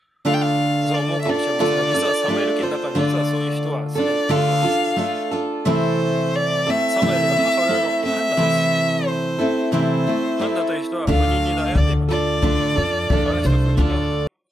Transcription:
0.25 1.26 D3 medium
0.25 1.59 A3 medium
0.25 1.27 D4 medium
0.25 1.26 F4 medium
0.25 1.26 A4 medium
0.25 0.35 F5 medium
0.34 0.43 G5 medium
0.42 0.96 F5 medium
0.95 1.21 D5 medium
1.21 1.31 E5 medium
1.26 1.59 D4 soft
1.26 1.59 F4 soft
1.26 1.59 A4 soft
1.26 2.65 D5 medium
1.59 1.94 D3 medium
1.59 1.94 A3 medium
1.59 1.94 D4 medium
1.59 1.94 F4 medium
1.59 1.93 A4 medium
1.94 2.28 D4 soft
1.94 2.29 F4 soft
1.94 2.28 A4 soft
2.28 2.62 A3 soft
2.28 2.62 D4 medium
2.28 2.61 F4 medium
2.28 2.60 A4 medium
2.61 2.95 D4 soft
2.61 2.95 F4 soft
2.61 2.95 A4 soft
2.61 3.01 C5 medium
2.95 3.97 D3 medium
2.95 4.29 A3 medium
2.95 3.97 D4 medium
2.95 3.96 F4 medium
2.95 3.95 A4 medium
2.99 3.65 D5 medium
3.95 4.29 D4 soft
3.95 4.29 F4 soft
3.95 4.29 A4 soft
3.95 4.33 D5 medium
4.29 4.64 D3 medium
4.29 4.64 A3 medium
4.29 4.64 D4 medium
4.29 4.63 F4 medium
4.29 4.61 A4 medium
4.29 5.33 F5 medium
4.63 4.97 D4 soft
4.63 4.97 F4 soft
4.63 4.98 A4 soft
4.96 5.31 A3 soft
4.96 5.32 D4 soft
4.96 5.31 F4 medium
4.96 5.30 A4 medium
5.31 5.66 D4 soft
5.31 5.66 F4 soft
5.31 5.66 A4 soft
5.65 6.67 C3 medium
5.65 6.67 E3 medium
5.65 6.69 A3 medium
5.65 6.68 C4 medium
5.65 6.67 E4 medium
5.65 6.66 A4 medium
5.70 6.37 C5 medium
6.35 6.72 D5 medium
6.67 7.01 A3 soft
6.67 7.02 C4 soft
6.67 7.02 E4 soft
6.67 7.01 A4 soft
6.67 8.04 E5 loud
7.02 7.36 C3 medium
7.02 7.36 E3 medium
7.02 7.36 A3 medium
7.02 7.36 C4 medium
7.02 7.35 E4 medium
7.02 7.34 A4 medium
7.36 7.68 A3 soft
7.36 7.68 C4 soft
7.36 7.70 E4 soft
7.36 7.69 A4 soft
7.69 8.03 A3 medium
7.69 8.03 C4 medium
7.69 8.03 E4 medium
7.69 8.02 A4 medium
8.03 8.37 A3 soft
8.03 8.36 C4 soft
8.03 8.37 E4 soft
8.03 8.37 A4 soft
8.03 9.09 E5 loud
8.37 9.38 C3 medium
8.37 9.39 E3 medium
8.37 9.41 A3 medium
8.37 9.39 C4 medium
8.37 9.38 E4 medium
8.37 9.38 A4 medium
9.07 9.74 C5 medium
9.39 9.71 A3 soft
9.39 9.72 C4 soft
9.39 9.73 E4 soft
9.39 9.72 A4 soft
9.72 10.06 C3 medium
9.72 10.06 E3 medium
9.72 10.06 A3 medium
9.72 10.06 C4 medium
9.72 10.06 E4 medium
9.72 10.06 A4 medium
9.72 10.71 C5 medium
10.07 10.38 A3 soft
10.07 10.39 C4 soft
10.07 10.40 E4 soft
10.07 10.40 A4 soft
10.39 11.08 A3 soft
10.39 11.08 C4 soft
10.39 11.08 E4 medium
10.39 11.08 A4 medium
11.07 11.72 D2 medium
11.07 12.09 D3 medium
11.07 12.43 A3 medium
11.07 12.09 D4 medium
11.07 12.10 F4 medium
11.07 12.08 A4 medium
11.07 11.73 F5 medium
11.07 kick medium
11.75 12.59 D2 medium
11.75 11.92 D5 medium
11.75 kick loud
12.09 12.42 D4 soft
12.09 12.43 F4 soft
12.09 12.43 A4 soft
12.09 13.47 D5 medium
12.42 12.76 D3 medium
12.42 12.77 A3 medium
12.42 12.77 D4 medium
12.42 12.76 F4 medium
12.42 12.75 A4 medium
12.42 kick medium
12.76 13.08 F2 medium
12.76 13.11 D4 soft
12.76 13.11 F4 soft
12.76 13.10 A4 soft
13.10 13.42 E2 medium
13.10 13.77 A3 medium
13.10 13.77 D4 medium
13.10 13.78 F4 medium
13.10 13.79 A4 medium
13.10 kick loud
13.45 13.76 C2 medium
13.45 13.79 C5 medium
13.77 14.27 D2 medium
13.77 14.27 D3 medium
13.77 14.27 A3 medium
13.77 14.27 D4 medium
13.77 14.27 F4 medium
13.77 14.27 A4 medium
13.77 14.27 D5 medium
13.77 kick medium

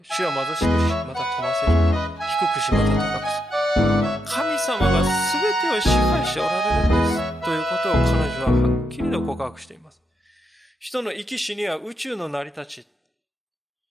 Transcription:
0.10 0.59 E5 medium
0.10 0.64 G#5 medium
0.61 0.84 E2 medium
0.61 0.84 E3 medium
0.61 0.84 G#3 medium
0.61 0.84 B3 medium
0.61 0.84 G#4 medium
0.61 0.87 B4 medium
0.61 0.87 D#5 medium
0.88 1.02 C#5 soft
0.88 1.00 E5 soft
0.88 1.01 E5 medium
1.14 1.40 B4 soft
1.14 1.39 F#5 medium
1.40 1.91 C#5 soft
1.40 1.89 E5 medium
1.40 1.90 E5 medium
1.66 1.89 E2 medium
1.66 1.89 E3 medium
1.66 1.89 G#3 medium
1.66 1.89 C#4 medium
1.66 1.89 G#4 medium
1.92 2.07 B4 soft
1.92 2.04 D#5 soft
1.92 2.05 D#5 medium
2.18 2.70 E5 medium
2.18 2.68 G#5 medium
2.18 2.69 G#5 medium
2.71 2.94 G#1 medium
2.71 2.94 G#2 medium
2.71 2.94 D#3 medium
2.71 2.94 G#3 medium
2.71 2.94 C#4 medium
2.71 2.94 G#4 medium
2.71 2.97 G#4 medium
2.71 2.96 D#5 medium
2.71 2.98 D#5 medium
2.97 3.24 D#5 medium
2.97 3.22 F#5 medium
3.22 3.35 G#5 medium
3.22 3.36 G#5 medium
3.26 3.38 D#5 medium
3.49 3.98 F#5 medium
3.49 3.99 F#5 medium
3.53 4.00 D5 medium
3.76 3.98 G#1 medium
3.76 3.99 G#1 medium
3.76 3.99 G#2 medium
3.76 3.98 D3 medium
3.76 3.98 G#3 medium
3.76 3.99 B3 medium
3.76 3.99 E4 medium
4.01 4.13 E5 medium
4.01 4.15 E5 medium
4.05 4.16 C#5 soft
4.28 4.79 B4 medium
4.28 4.77 E5 medium
4.28 4.78 E5 medium
4.79 5.03 F#1 medium
4.79 5.03 F#2 medium
4.79 5.02 C#3 medium
4.79 5.02 F#3 medium
4.79 5.03 A#3 medium
4.79 5.03 F#4 medium
4.79 5.04 F#5 medium
4.79 5.07 F#5 medium
4.84 5.07 C#5 medium
5.05 5.82 F#5 medium
5.05 5.80 A#5 medium
5.05 5.81 A#5 medium
5.84 6.07 B1 medium
5.84 6.07 B2 medium
5.84 6.07 D#3 medium
5.84 6.07 A3 medium
5.84 6.07 B3 medium
5.84 6.07 F#4 medium
5.84 6.23 D#5 medium
5.84 6.21 G#5 medium
5.84 6.22 G#5 medium
6.23 6.32 D#5 medium
6.23 6.29 F#5 medium
6.23 6.31 F#5 medium
6.36 6.87 D#5 medium
6.36 6.85 G#5 medium
6.36 6.86 G#5 medium
6.70 6.76 C#2 soft
6.76 6.83 D2 soft
6.83 6.90 D#2 medium
6.83 6.89 D#2 medium
6.89 7.11 E2 medium
6.89 7.12 E2 medium
6.89 7.11 E3 medium
6.89 7.11 G#3 medium
6.89 7.11 B3 medium
6.89 7.12 G#4 medium
6.89 7.09 B4 medium
6.89 7.07 D#5 medium
6.89 7.08 D#5 medium
7.08 7.14 F#5 soft
7.08 7.16 F#5 soft
7.14 7.29 C#5 soft
7.14 7.26 E5 medium
7.14 7.28 E5 medium
7.41 8.44 B4 medium
7.41 8.43 E5 medium
7.94 8.16 B1 medium
7.94 8.16 B2 medium
7.94 8.16 E3 medium
7.94 8.16 G#3 soft
7.94 8.16 B3 medium
7.94 8.16 G#4 medium
8.46 8.69 B1 medium
8.46 8.69 B2 medium
8.46 8.69 D#3 medium
8.46 8.69 A3 soft
8.46 8.69 B3 medium
8.46 8.69 F#4 medium
8.99 9.22 E2 soft
8.99 9.22 G#3 soft
8.99 9.22 B3 soft
8.99 9.22 E4 soft

